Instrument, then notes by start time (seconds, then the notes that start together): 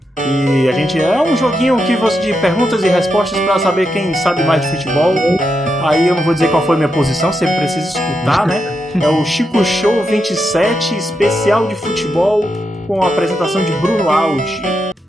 harpsichord
0.17 D3 D4 A4
0.47 B4
0.72 F#3
0.99 C#5
1.25 E3 D5
1.53 E5
1.78 F#3 D4 D5
2.06 C#5
2.32 E3 B4
2.59 A4
2.83 F#3 C#5
3.11 D5
3.34 G3 D4 D5
3.62 E5
3.86 E3
4.13 F#5
4.37 C#3 G5
4.64 A5
4.87 B2 D4 G5
5.16 F#5
5.39 C#3 E5
5.66 D5
5.91 E3 F#5
6.17 G5
6.40 D3 B3 D5
6.93 E3
7.20 E5
7.44 F#3 F#5
7.95 E3 B3 G#5
8.49 D3 A5
9.01 E3 B5
9.54 F#3 D4 B4
9.83 C#5
10.08 A3
10.37 D5
10.63 E3 D4 B4
11.22 A2 C#4 E4 B4
11.83 E2 A4
12.42 A1
13.02 D3 D4 A4
13.30 B4
13.44 G4
13.56 E3 A4
13.72 B4
13.85 C#5
13.99 E5
14.09 G3 D5
14.39 E5
14.64 F#3 D4 D5